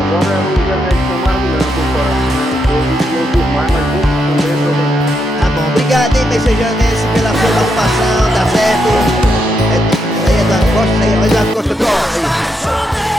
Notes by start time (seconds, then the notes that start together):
Already playing: G2 D3 G3
0.21 G2 D3 G3, snare, open hi-hat
0.56 D2 G2 D3 G3, kick
0.91 C2 C3 G3 C4, kick, open hi-hat
1.25 C2 C3 G3 C4, kick
1.60 C3 G3 C4, snare, open hi-hat
1.95 C3 G3 C4
2.30 C3 G3 C4, open hi-hat
2.64 C2 C3 G3 C4, kick
2.99 C3 G3 C4, snare, open hi-hat
3.34 C2 C3 G3 C4, kick
3.68 D2 D3 A3 D4, kick, open hi-hat
4.03 D3 A3 D4, kick
4.37 D3 A3 D4, snare, open hi-hat
4.72 D3 A3 D4
5.07 D3 A3 D4, open hi-hat
5.42 D3 A3 D4, kick
5.76 D3 A3 D4, snare, open hi-hat
6.11 A1 D3 A3 D4, kick
6.46 A1 A2 E3 A3, kick, open hi-hat
6.81 A1 A2 E3 A3, kick
7.15 A2 E3 A3, snare, open hi-hat
7.50 A2 E3 A3
7.84 B1 B2 F#3 B3, open hi-hat
8.19 B1 B2 F#3 B3, kick
8.54 B2 F#3 B3, snare, open hi-hat
8.89 B1 B2 F#3 B3, high tom
9.07 snare
9.21 A1 A2 E3 A3 E4 A4 C#5 E5, kick, crash, tambourine
9.57 A1 E3, tambourine
9.91 E3, snare, tambourine, crash
10.26 A1 A2 E3 A3, kick, tambourine
10.61 A1 E4, kick, tambourine, crash
10.96 A3
11.29 A2 E3, snare, tambourine, crash
11.33 A3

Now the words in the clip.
Agora o Zezé de Camargo não, tem coração todo e outros mais, mas outros também é problemático. Tá bom, obrigado, hein, Messejanense, pela sua participação, tá certo? É, isso aí é Eduardo Costa, isso aí, ó, Eduardo Costa.